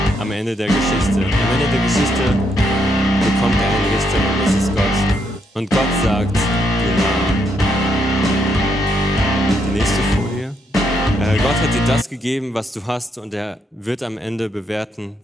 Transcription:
0.06 kick, open hi-hat
0.68 picked electric bass F1, distorted electric guitar F2 C3 F3, snare, open hi-hat
1.00 picked electric bass C1, distorted electric guitar C2 G2, kick
1.32 picked electric bass A#1, distorted electric guitar A#2 F3 A#3, kick, open hi-hat
1.94 picked electric bass C1, distorted electric guitar C2 G2 C3, snare, open hi-hat
2.26 picked electric bass C1, distorted electric guitar C2 G2, kick
2.57 picked electric bass C1, distorted electric guitar C2 G2 C3, kick, open hi-hat
3.21 snare, open hi-hat
3.51 picked electric bass G1, distorted electric guitar G2 D3 G3, kick
3.69 snare
3.84 open hi-hat
4.15 picked electric bass C1, distorted electric guitar C2 G2 C3, kick
4.46 picked electric bass C1, distorted electric guitar C2 G2, snare, open hi-hat
4.77 picked electric bass G1, distorted electric guitar G2 D3 G3, kick
5.09 kick, open hi-hat
5.71 picked electric bass F1, distorted electric guitar F2 C3 F3, snare, open hi-hat
6.03 picked electric bass C1, distorted electric guitar C2 G2, kick
6.35 picked electric bass A#1, distorted electric guitar A#2 F3 A#3, kick, open hi-hat
6.97 picked electric bass C1, distorted electric guitar C2 G2 C3, snare, open hi-hat
7.29 picked electric bass C1, distorted electric guitar C2 G2, kick
7.45 snare
7.59 picked electric bass C1, distorted electric guitar C2 G2 C3, kick, open hi-hat
8.23 snare, open hi-hat
8.53 picked electric bass G1, distorted electric guitar G2 D3 G3, kick
8.87 open hi-hat
9.16 picked electric bass C1, distorted electric guitar C2 G2 C3, kick
9.48 picked electric bass C1, distorted electric guitar C2 G2, snare, open hi-hat
9.80 picked electric bass G1, distorted electric guitar G2 D3 G3, kick
9.96 snare
10.12 kick, open hi-hat
10.74 picked electric bass F1, distorted electric guitar F2 C3 F3, snare, open hi-hat
11.06 picked electric bass C1, distorted electric guitar C2 G2, kick
11.23 snare
11.38 picked electric bass A#1, distorted electric guitar A#2 F3 A#3, kick, open hi-hat

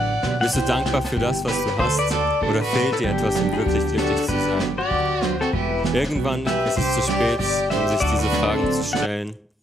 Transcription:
Already playing: upright bass A1, steel-string acoustic guitar D3 F#3 B3 D4 G4, fiddle D5, pedal steel guitar F#5
0.22 upright bass B1, steel-string acoustic guitar D3 F#3 B3 D4 G4, snare, hi-hat pedal
0.41 fiddle D5, pedal steel guitar F#5, snare
0.53 upright bass C2, steel-string acoustic guitar C3 G3 B3 E4 G4, fiddle C5, pedal steel guitar G5, brush sweep, kick
0.85 steel-string acoustic guitar C3 G3 B3 E4 G4, electric slide guitar G5, snare, hi-hat pedal
1.04 electric slide guitar A5, snare
1.16 upright bass G1, steel-string acoustic guitar C3 G3 B3 E4 G4, electric slide guitar G5, brush sweep, kick
1.47 steel-string acoustic guitar C3 G3 B3 E4 G4, fiddle G4, pedal steel guitar B4, snare, hi-hat pedal
1.67 snare
1.78 upright bass D2, steel-string acoustic guitar D3 A3 C4 F#4 A4, fiddle A4, pedal steel guitar C5, brush sweep, kick
1.98 fiddle B4, pedal steel guitar D5
2.10 steel-string acoustic guitar D3 A3 C4 F#4 A4, fiddle A4, snare, hi-hat pedal
2.41 upright bass A1, steel-string acoustic guitar D3 A3 C4 F#4 A4, fiddle D4, pedal steel guitar A4, brush sweep, kick
2.61 fiddle F#4, pedal steel guitar B4
2.73 steel-string acoustic guitar D3 A3 C4 F#4 A4, snare, hi-hat pedal
2.92 fiddle E4, pedal steel guitar A4, snare
3.03 upright bass G1, steel-string acoustic guitar D3 F#3 B3 D4 G4, fiddle D4, pedal steel guitar G4, brush sweep, kick
3.35 steel-string acoustic guitar D3 F#3 B3 D4 G4, snare, hi-hat pedal
3.53 electric slide guitar F#4 A#4
3.65 upright bass D2, steel-string acoustic guitar D3 F#3 B3 D4 G4, electric slide guitar D4 G4, brush sweep, kick
3.85 electric slide guitar G4
3.96 steel-string acoustic guitar D3 F#3 B3 D4 G4, pedal steel guitar D4 A4, fiddle F#4, snare, hi-hat pedal
4.17 snare
4.28 upright bass G1, steel-string acoustic guitar D3 F#3 B3 D4 G4, pedal steel guitar D4 B4, fiddle G4, brush sweep, kick
4.59 steel-string acoustic guitar D3 F#3 B3 D4 G4, snare, hi-hat pedal
4.78 pedal steel guitar F#4 D5, fiddle G4
4.90 upright bass D2, steel-string acoustic guitar D3 F#3 B3 D4 G4, brush sweep, kick
5.21 steel-string acoustic guitar D3 F#3 B3 D4 G4, fiddle F4, snare, hi-hat pedal
5.27 pedal steel guitar C5
5.41 pedal steel guitar C4 A4, fiddle F#4, snare
5.52 upright bass E1, steel-string acoustic guitar E3 G3 B3 F#4, pedal steel guitar E4 B4, fiddle G4, brush sweep, kick
5.83 steel-string acoustic guitar E3 G3 B3 F#4, snare, hi-hat pedal
6.04 snare
6.15 upright bass B1, steel-string acoustic guitar E3 G3 B3 F#4, brush sweep, kick
6.45 steel-string acoustic guitar E3 G3 B3 F#4, pedal steel guitar G4 E5, fiddle B4, snare, hi-hat pedal
6.66 snare
6.76 upright bass C2, steel-string acoustic guitar C3 G3 C4 D4 G4, fiddle G4, pedal steel guitar G4 C5, brush sweep, kick
7.07 steel-string acoustic guitar C3 G3 C4 D4 G4, fiddle G4, pedal steel guitar G4 D5, snare, hi-hat pedal
7.28 snare
7.39 upright bass G1, steel-string acoustic guitar C3 G3 C4 D4 G4, fiddle G4, pedal steel guitar G4 D5, brush sweep, kick
7.70 steel-string acoustic guitar C3 G3 C4 D4 G4, pedal steel guitar G4 E5, fiddle C5, snare, hi-hat pedal
7.90 snare
8.00 upright bass D2, steel-string acoustic guitar D3 F#3 A3 D4 F#4, pedal steel guitar F#4 D5, fiddle A4, brush sweep, kick
8.19 pedal steel guitar D4 B4, fiddle F#4
8.32 steel-string acoustic guitar D3 F#3 A3 D4 F#4, snare, hi-hat pedal
8.50 pedal steel guitar C4 A4, fiddle D4
8.62 upright bass A1, steel-string acoustic guitar D3 F#3 A3 D4 F#4, brush sweep, kick
8.93 steel-string acoustic guitar D3 F#3 A3 D4 F#4, pedal steel guitar A4 F#5, fiddle D5, snare, hi-hat pedal

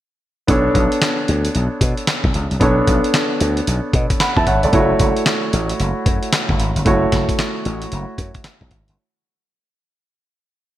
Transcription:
0.47 slap bass B1, grand piano B3 D4 A4 C#5, kick, closed hi-hat
0.75 slap bass B1, kick, closed hi-hat
0.92 closed hi-hat
1.02 snare, clap, closed hi-hat
1.28 slap bass D2, closed hi-hat
1.45 closed hi-hat
1.55 slap bass B1, closed hi-hat
1.81 slap bass B2, kick, closed hi-hat
1.97 closed hi-hat
2.07 snare, clap, closed hi-hat
2.24 slap bass B1, kick
2.34 slap bass C#2, closed hi-hat
2.51 slap bass C2, closed hi-hat
2.60 slap bass B1, grand piano B3 D4 A4 C#5, kick, closed hi-hat
2.87 slap bass B1, kick, closed hi-hat
3.04 closed hi-hat
3.14 snare, clap, closed hi-hat
3.40 slap bass D2, closed hi-hat
3.57 closed hi-hat
3.67 slap bass B1, closed hi-hat
3.93 slap bass B2, kick, closed hi-hat
4.10 kick, closed hi-hat
4.20 grand piano F#5 B5, snare, clap, closed hi-hat
4.37 slap bass E2, grand piano E5 A5, kick
4.47 slap bass G#1, grand piano C#5 F#5, kick, closed hi-hat
4.63 slap bass G1, grand piano A4 D5, closed hi-hat
4.72 slap bass F#1, grand piano A3 E4 F#4 C#5, kick, closed hi-hat
4.99 slap bass F#1, kick, closed hi-hat
5.17 closed hi-hat
5.26 snare, clap, closed hi-hat
5.53 slap bass A1, closed hi-hat
5.69 closed hi-hat
5.80 slap bass F#1, closed hi-hat
6.06 slap bass F#2, kick, closed hi-hat
6.23 closed hi-hat
6.33 snare, clap, closed hi-hat
6.49 slap bass F#1, kick
6.60 slap bass G#1, closed hi-hat
6.76 slap bass G1, closed hi-hat
6.85 slap bass F#1, grand piano A3 E4 F#4 C#5, kick, closed hi-hat
7.12 slap bass F#1, kick, snare, closed hi-hat
7.29 kick, closed hi-hat
7.39 snare, clap, closed hi-hat
7.65 slap bass A1, closed hi-hat
7.82 closed hi-hat
7.92 slap bass F#1, closed hi-hat
8.18 slap bass F#2, kick, closed hi-hat
8.35 kick, closed hi-hat
8.44 snare, clap, closed hi-hat
8.61 slap bass B1, kick
8.71 slap bass G#1, kick, closed hi-hat
8.88 slap bass G1, closed hi-hat

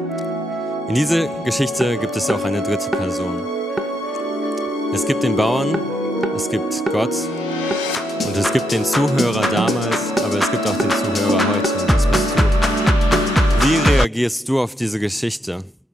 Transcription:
Already playing: ambient pad E3 C#4 C#5 F#5, analog synth pad E4 F#4
0.08 analog synth pad A3 B4 G#5, ambient pad B3, soft synth lead E5, violin section C#6
0.45 ambient pad A4, soft synth lead E5
0.87 ambient pad E5
1.07 soft synth lead C#5
1.46 soft synth lead C#5
1.81 analog synth pad B3 D4 A4 C#5, ambient pad D4, cross-stick
1.95 soft synth lead D5
2.15 ambient pad B4
2.19 soft synth lead C#5
2.30 cross-stick
2.55 soft synth lead E5
2.81 ambient pad C#6
2.93 soft synth lead C#5, cross-stick
3.67 soft synth lead C#5
3.77 cross-stick
4.02 analog synth pad A3 D4 E4 F#4 G4, soft synth lead D5
4.41 soft synth lead D5
4.57 ambient pad G3 F#5
5.01 soft synth lead C#5
5.39 soft synth lead C#5
5.74 cross-stick
5.88 soft synth lead B4
5.99 analog synth pad B3 D#4 C#5, ambient pad C#4
6.13 soft synth lead A#4
6.18 ambient pad D#5
6.23 cross-stick
6.44 ambient pad E3
6.48 soft synth lead C#5
6.72 ambient pad C#5
6.86 soft synth lead A#4, cross-stick
6.97 reverse cymbal
7.61 soft synth lead C#5
7.71 cross-stick
7.95 analog synth pad A3 E4 F#4 G#4 B4, ambient pad B3, soft synth lead E5, violin section E6, clap, closed hi-hat, riser, shaker
8.09 closed hi-hat
8.20 synth stab F#3 A3 B3 E4 G#4, open hi-hat, shaker
8.34 soft synth lead E5, shaker
8.45 ambient pad A3, clap, closed hi-hat, shaker
8.59 closed hi-hat
8.69 open hi-hat, shaker
8.74 ambient pad E5
8.84 shaker
8.94 soft synth lead C#5, clap, closed hi-hat, shaker
9.08 closed hi-hat
9.18 synth stab F#3 A3 B3 E4 G#4, open hi-hat, shaker
9.32 soft synth lead C#5, shaker
9.43 clap, closed hi-hat, shaker
9.57 synth stab F#3 A3 B3 E4 G#4, closed hi-hat
9.68 synth stab B3 D4 E4 A4 B4, analog synth pad B3 D4 A4 C#5, ambient pad D4, cross-stick, open hi-hat, shaker
9.82 soft synth lead D5, closed hi-hat, shaker
9.92 clap, closed hi-hat, shaker
10.00 ambient pad C#6
10.06 soft synth lead C#5, closed hi-hat
10.17 synth stab B3 D4 E4 A4 D5, cross-stick, open hi-hat, shaker
10.31 shaker
10.41 soft synth lead E5, clap, closed hi-hat, shaker
10.55 closed hi-hat
10.66 ambient pad B4, open hi-hat, shaker
10.80 soft synth lead C#5, cross-stick, shaker
10.91 clap, closed hi-hat, shaker
11.04 closed hi-hat
11.15 open hi-hat, shaker
11.29 synth stab B3 D4 E4 A4 C#5, shaker
11.40 clap, closed hi-hat, shaker
11.54 soft synth lead C#5, closed hi-hat
11.64 cross-stick, open hi-hat, shaker
11.78 closed hi-hat, shaker
11.89 analog synth pad G3 F#4 E5, soft synth lead D5, kick, clap, closed hi-hat, shaker
12.03 closed hi-hat
12.13 synth stab E3 G3 A3 D4 F#4, clap, open hi-hat, shaker
12.28 soft synth lead D5, shaker
12.38 ambient pad G3, kick, clap, closed hi-hat, shaker
12.52 closed hi-hat
12.63 clap, open hi-hat, shaker
12.77 ambient pad F#5, shaker
12.87 soft synth lead D5, kick, clap, closed hi-hat, shaker
13.01 closed hi-hat
13.12 synth stab E3 G3 A3 D4 F#4, clap, open hi-hat, shaker
13.26 soft synth lead D5, shaker
13.37 kick, clap, closed hi-hat, shaker
13.50 closed hi-hat
13.61 clap, open hi-hat, shaker
13.75 closed hi-hat, shaker
13.85 analog synth pad B3 E4 C#5 E5, ambient pad C#4, soft synth lead C#5, kick, clap, closed hi-hat, shaker
14.00 ambient pad E4, clap, closed hi-hat

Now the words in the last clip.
In dieser Geschichte gibt es auch eine dritte Person. Es gibt den Bauern, es gibt Gott und es gibt den Zuhörer damals, aber es gibt auch den Zuhörer heute und das bist du. Wie reagierst du auf diese Geschichte?